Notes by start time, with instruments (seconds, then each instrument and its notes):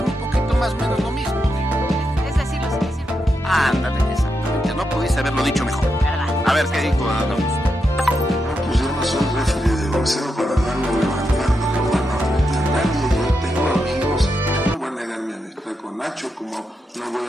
Already playing: upright piano A3 F4 G4
0.00 upright piano D5
0.06 fingered electric bass G1, string section C4 D4 A4, snare, closed hi-hat
0.34 fingered electric bass A1, upright piano A3 F4 G4 C5, kick, clap, closed hi-hat
0.52 fingered electric bass A#1, string section G4 A4 C5, kick, closed hi-hat
0.80 fingered electric bass A1, upright piano A3 F4 G4 E5, string section A4, snare, clap, closed hi-hat
0.89 upright piano A3 F4 G4 C5
0.98 fingered electric bass A#1, string section A4, snare, closed hi-hat
1.25 fingered electric bass B1, upright piano A3 F4 G4 E5, string section G4, clap, closed hi-hat
1.34 upright piano A3 F4 G4 E5
1.44 fingered electric bass C2, upright piano C3, string section D4 E4 A4, kick, closed hi-hat
1.71 upright piano A#3 E4 A4 D5, clap, closed hi-hat
1.80 upright piano A#3 E4 A4 C5
1.89 fingered electric bass D2, snare, closed hi-hat
2.16 fingered electric bass A#1, upright piano A#3 E4 A4 E5, string section A#3 E4 G4, kick, snare, clap, closed hi-hat
2.35 fingered electric bass C2, kick, closed hi-hat
2.62 upright piano A#3 E4 A4 E5, snare, clap, closed hi-hat
2.71 upright piano A#3 E4 A4 D5
2.81 fingered electric bass D#1, snare, closed hi-hat
3.08 fingered electric bass E1, upright piano A#3 E4 A4 E5, clap, closed hi-hat
3.17 upright piano A#3 E4 A4 E5
3.27 fingered electric bass F1, string section G3 A3 E4, kick, closed hi-hat
3.54 upright piano A3 F4 G4 E5, string section A3 C4 F4, clap, closed hi-hat
3.64 upright piano A3 F4 G4 E5
3.72 fingered electric bass C2, snare, closed hi-hat
3.99 upright piano A3 F4 G4 E5, kick, clap, closed hi-hat
4.18 fingered electric bass A1, upright piano A2, string section C4 D#4 G4, kick, closed hi-hat
4.44 upright piano C4 F4 A4 D#5, snare, clap, closed hi-hat
4.54 upright piano C4 F4 A4 D#5
4.64 fingered electric bass G#1, string section C4 F4, snare, closed hi-hat
4.91 fingered electric bass A1, upright piano C4 F4 A4 C5, clap, closed hi-hat
5.00 upright piano C4 F4 A4 D5
5.10 fingered electric bass A#1, upright piano A#2, string section D4 G4, kick, closed hi-hat
5.37 upright piano A#3 F4 A4 D5, clap, closed hi-hat
5.46 upright piano A#3 F4 A4 D5
5.55 fingered electric bass C2, snare, closed hi-hat
5.82 fingered electric bass D2, upright piano A#3 F4 A4 C5, string section D4 F4 A4, kick, snare, clap, closed hi-hat
6.00 fingered electric bass E2, kick, closed hi-hat
6.28 upright piano A#3 F4 A4 D5, string section A4, clap, closed hi-hat
6.38 upright piano A#3 F4 A4 D5
6.46 fingered electric bass F2, string section D4 F4 A#4, snare, closed hi-hat
6.74 upright piano A#3 F4 A4 E5, clap, closed hi-hat
6.83 upright piano A#3 F4 A4 C5
6.92 fingered electric bass C2, upright piano C3, string section A#3 D4 G4, kick, closed hi-hat
7.20 upright piano A#3 D4 F4 C5, clap, closed hi-hat
7.29 upright piano A#3 D4 F4 D5
7.37 fingered electric bass D2, string section D4 F4 A4, snare, closed hi-hat
7.65 fingered electric bass F2, upright piano A#3 D4 F4 C5, kick, snare, clap, closed hi-hat
7.83 fingered electric bass D2, string section F4 G4 C5, kick, closed hi-hat
8.10 upright piano A#3 D4 F4 C5, string section D4 F4 A#4, snare, clap, closed hi-hat
8.19 upright piano A#3 D4 F4 G4
8.29 fingered electric bass D#1, snare, closed hi-hat
8.56 fingered electric bass E1, upright piano A#3 D4 F4 C5, string section C4 E4 A4, clap, closed hi-hat
8.65 upright piano A#3 D4 F4 A4
8.74 fingered electric bass F1, kick, closed hi-hat
9.02 upright piano A3 E4 F4 C5, clap, closed hi-hat
9.11 upright piano A3 E4 F4 D5
9.20 fingered electric bass A1, snare, closed hi-hat
9.47 fingered electric bass G1, upright piano A3 E4 F4 C5, kick, snare, clap, closed hi-hat
9.65 fingered electric bass D2, upright piano D3, kick, closed hi-hat
9.93 upright piano B3 E4 F#4 C5, snare, clap, closed hi-hat
10.02 upright piano B3 E4 F#4 A4
10.38 upright piano B3 E4 F#4 C5
10.48 upright piano B3 E4 F#4 C5
10.57 fingered electric bass G1, upright piano G2, string section A3 B3 F#4, kick, crash
10.84 upright piano B3 F#4 G4 A4 D5, string section B3 D4 G4, clap, ride
10.93 upright piano B3 F#4 G4 A4 D5
11.02 fingered electric bass F#1, snare, ride
11.29 upright piano B3 F#4 G4 A4 D5, kick, snare, clap, ride
11.48 fingered electric bass A1, string section D4 F#4 A4, kick, ride
11.74 upright piano B3 F#4 G4 A4 B4, snare, clap, ride
11.84 upright piano B3 F#4 G4 A4 D5
11.93 fingered electric bass C2, string section A3 B3 F#4, snare, ride
12.20 fingered electric bass C#2, upright piano B3 F#4 G4 A4 E5, clap, ride
12.29 upright piano B3 F#4 G4 A4 E5
12.39 fingered electric bass D2, upright piano D3, string section C4 F#4 A4, kick, ride
12.65 upright piano C4 E4 F#4 A4 D5, clap, ride
12.74 upright piano C4 E4 F#4 A4 D5
12.84 fingered electric bass A1, snare, ride
13.11 upright piano C4 E4 F#4 A4 E5, string section E4 F#4 B4, kick, snare, clap, ride
13.29 fingered electric bass E2, kick, ride
13.56 upright piano C4 E4 F#4 A4 D5, string section B4, snare, clap, ride
13.65 upright piano C4 E4 F#4 A4 D5
13.75 fingered electric bass F1, string section C5, snare, ride
14.01 fingered electric bass F#1, upright piano C4 E4 F#4 A4 D5, string section A4, clap, ride
14.10 upright piano C4 E4 F#4 A4 B4
14.20 fingered electric bass G1, upright piano G2, string section A4 B4 D5, kick, ride
14.46 upright piano B3 E4 G4 A4 D5, clap, ride
14.56 upright piano B3 E4 G4 A4 E5
14.65 fingered electric bass A1, snare, ride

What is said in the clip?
un poquito más o menos lo mismo, digo. Es, es decirlo sin decirlo, Ándale, exactamente, no pudiste haberlo dicho mejor. ¿verdad? A ver qué dijo Adán Augusto. No, pues yo no soy referee de boxeo para darle levantando la mano a nadie. Yo tengo amigos, yo no voy a negar mi amistad con Nacho, como no voy